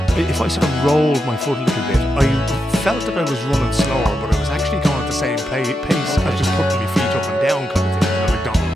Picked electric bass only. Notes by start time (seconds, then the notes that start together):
0.08 E2
1.94 B1
2.21 A1
3.53 A1
4.06 C#2
4.32 D2
6.17 F#2
6.42 F#2
7.75 F#2
8.28 D#2
8.55 E2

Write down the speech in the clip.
if I sort of rolled my foot a little bit, I felt that I was running slower, but I was actually going at the same play, pace Okay. as just putting my feet up and down kind of thing, you know, like Donald